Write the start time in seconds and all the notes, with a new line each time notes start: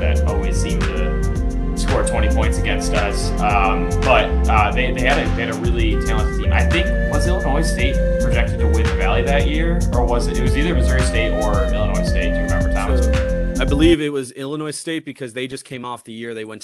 Already playing: D3 G3 A#3 F4 C5
0.02 D2 A#3
0.16 shaker
0.27 F3 A#4, kick, shaker
0.43 G1 G3, shaker
0.55 mid tom
0.69 G1 F3, shaker
0.81 G4, kick, clap, shaker
0.96 G1 A#3, shaker
1.09 F3
1.23 mid tom, shaker
1.36 F1 D#3 A3 C4 F4, kick, shaker
1.50 shaker
1.63 F3
1.76 F1 A3, shaker
1.89 C5, kick, clap, mid tom, shaker
2.04 F3, shaker
2.16 C2
2.31 C4, shaker
2.43 F3 A#4, kick, shaker
2.57 F1, mid tom, shaker
2.70 C4 A4
2.84 F1, shaker
2.96 F3 G4, kick, clap, shaker
3.11 F1 A3, shaker
3.23 A4, mid tom
3.31 G4
3.38 F3 A4, shaker
3.50 F1, kick, shaker
3.64 C4, shaker
3.77 F3
3.91 F1, mid tom, shaker
4.04 C4, kick, clap, shaker
4.18 shaker
4.31 C2 F3
4.45 A3, shaker
4.57 kick, mid tom, shaker
4.71 F1 F3, shaker
4.98 F1 C4, shaker
5.11 F3, clap, shaker
5.25 F1, mid tom, shaker
5.38 C4
5.52 shaker
5.65 G1 F3, kick, shaker
5.79 mid tom, shaker
5.91 A#3 G4
6.06 G1, shaker
6.18 kick, shaker
6.33 G3, shaker
6.44 D2 D5, mid tom
6.59 F3, shaker
6.72 kick, clap, shaker
6.86 G1 A#3, shaker
6.99 F3
7.13 G1, mid tom, shaker
7.25 A#3, kick, shaker
7.39 G1, shaker
7.52 F3
7.66 G3, shaker
7.78 G1 C5, kick, mid tom, shaker
7.93 F3, shaker
8.20 G1 A#3, shaker
8.32 F3, kick, shaker
8.47 mid tom, shaker
8.58 D2 A#3 A#4
8.74 shaker
8.86 F3, kick, clap, shaker
9.01 G1 G3, shaker
9.13 mid tom
9.27 G1 F3, shaker
9.39 kick, shaker
9.54 G1 A#3, shaker
9.67 F3
9.81 mid tom, shaker
9.93 F1 C4, kick, shaker
10.08 shaker
10.13 A#4
10.19 F3 A4
10.34 F1 A3, shaker
10.47 kick, mid tom, shaker
10.61 F3, shaker
10.73 C2 D#5
10.88 C4, shaker
11.00 F3, kick, clap, shaker
11.14 F1, mid tom, shaker
11.27 C4
11.41 F1, shaker
11.54 F3, kick, shaker
11.68 F1 A3, shaker
11.81 mid tom
11.95 F3, shaker
12.07 F1 D5, kick, shaker
12.22 C4, shaker
12.34 F3
12.49 F1, mid tom, shaker
12.61 C4, kick, shaker
12.75 shaker
12.88 C2 F3 C5
13.02 A3, shaker
13.14 kick, clap, mid tom, shaker
13.29 F1 F3, shaker
13.56 F1 C4, shaker
13.68 F3, kick, shaker
13.82 F1, mid tom, shaker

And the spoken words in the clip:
that always seemed to score 20 points against us. Um, but uh, they they had a they had a really talented team. I think was Illinois State projected to win the Valley that year, or was it? It was either Missouri State or Illinois State. Do you remember, Thomas? So, I believe it was Illinois State because they just came off the year they went